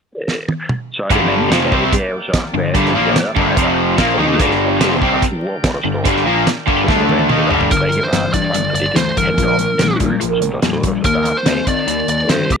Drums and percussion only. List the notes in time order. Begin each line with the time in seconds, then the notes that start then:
0.28 snare
0.49 high tom
0.69 mid tom
1.10 kick, closed hi-hat
1.52 snare, closed hi-hat
1.72 kick
1.93 kick, closed hi-hat
2.34 kick, snare, closed hi-hat
2.75 kick, closed hi-hat
2.85 snare
3.16 snare, closed hi-hat
3.37 kick
3.57 kick, closed hi-hat
3.98 kick, snare, closed hi-hat
4.40 kick, closed hi-hat
4.51 snare
4.81 snare, closed hi-hat
5.02 kick
5.22 kick, closed hi-hat
5.64 kick, snare, closed hi-hat
6.05 kick, closed hi-hat
6.16 snare
6.47 snare, closed hi-hat
6.68 kick
6.88 kick, snare
7.09 high tom
7.19 high tom
7.29 mid tom
7.51 floor tom
7.61 floor tom
7.71 kick, closed hi-hat
7.92 closed hi-hat
8.13 snare, closed hi-hat
8.34 kick, closed hi-hat
8.54 closed hi-hat
8.75 closed hi-hat
8.96 snare, closed hi-hat
9.17 kick, closed hi-hat
9.38 kick, closed hi-hat
9.59 closed hi-hat
9.79 snare, closed hi-hat
10.00 kick, closed hi-hat
10.21 closed hi-hat
10.42 closed hi-hat
10.62 snare, closed hi-hat
10.83 kick, closed hi-hat
11.04 kick, closed hi-hat
11.25 closed hi-hat
11.46 snare, closed hi-hat
11.56 snare
11.67 kick, closed hi-hat
11.88 closed hi-hat
12.08 closed hi-hat
12.29 snare, closed hi-hat
12.50 kick, closed hi-hat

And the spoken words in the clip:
Øh, så er det en anden del af det, det er jo så, hvad er det så, de her medarbejdere, de får ud af at få en faktura, hvor der står sodavand eller drikkevarer frem for det, det handler om, nemlig øl, og som der stod der fra starten af. Øh,